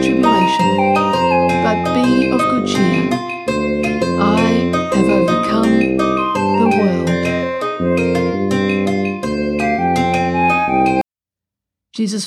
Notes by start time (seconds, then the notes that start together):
Already playing: C2 C4
0.06 claves
0.23 D#4 A#5
0.41 claves
0.59 G2 C5
0.79 G5
0.95 D#4 A#5, claves
1.13 F2 C5
1.31 G#5
1.49 C4, claves
1.85 D#4
2.03 C2 C5
2.22 claves
2.39 G#1 D#4
2.57 G1
2.75 C4
2.94 claves
3.11 F4
3.30 claves
3.47 D2 C5
3.83 F4, claves
4.01 F2 C5
4.37 C4, claves
4.73 D#4
4.91 C2 C5
5.09 claves
5.27 A#1 D#4
5.45 C2
5.63 C4
5.81 claves
5.99 D#4 D6
6.17 C6, claves
6.35 G2 C5 A5
6.54 A#5
6.66 G5
6.71 G4, claves
6.79 D#5
6.89 F2 C5
7.07 C4 D5
7.25 C4 D#5, claves
7.43 C5
7.61 D#4 G#4
7.79 F2 C5
7.97 A#4 C5, claves
8.15 F4
8.33 G2
8.51 C4
8.69 claves
8.87 F4
9.05 claves
9.23 D2 C5
9.59 G4 F5, claves
9.78 F2 G5
9.96 C4
10.14 C4, claves
10.32 G#5
10.50 D#4
10.67 C2 G5
10.86 C5, claves